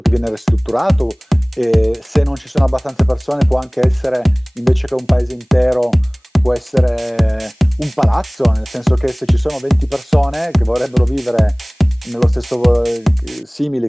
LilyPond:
\new DrumStaff \with { instrumentName = "Drums" } \drummode { \time 4/4 \tempo 4 = 143 <hh bd>16 hh16 hh16 hh16 <hh bd>16 hh16 hh16 hh16 <hh bd>16 hh16 hh16 hh16 <hh bd>16 hh16 hh16 hh16 | <hh bd>16 hh16 hh16 hh16 <hh bd>16 hh16 hh16 hh16 <hh bd>16 hh16 hh16 hh16 <hh bd>16 hh16 hh16 hh16 | <hh bd>16 hh16 hh16 hh16 <hh bd>16 hh16 hh16 hh16 <hh bd>16 hh16 hh16 hh16 <hh bd>16 hh16 hh16 hh16 | <hh bd>16 hh16 hh16 hh16 <hh bd>16 hh16 hh16 hh16 <hh bd>16 hh16 hh16 hh16 <hh bd>16 hh16 hh16 hh16 |
<hh bd>16 hh16 hho16 hh16 <hh bd>16 hh16 hho16 hh16 <hh bd>16 hh16 hho16 hh16 <hh bd>16 hh16 hho16 hh16 | <hh bd>16 hh16 hho16 hh16 <hh bd>16 hh16 hho16 hh16 <hh bd>16 hh16 hho16 hh16 <hh bd>16 hh16 hho16 hh16 | <hh bd>16 hh16 hho16 hh16 <hh bd>16 hh16 hho16 hh16 <hh bd>16 hh16 hho16 hh16 <hh bd>16 hh16 hho16 hh16 | <hh bd>16 hh16 hho16 hh16 <hh bd>16 hh16 hho16 hh16 <hh bd>16 hh16 hho16 hh16 <hh bd>16 hh16 hho16 hh16 | }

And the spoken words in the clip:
che viene ristrutturato, e se non ci sono abbastanza persone può anche essere, invece che un paese intero, può essere un palazzo, nel senso che se ci sono 20 persone che vorrebbero vivere nello stesso simili,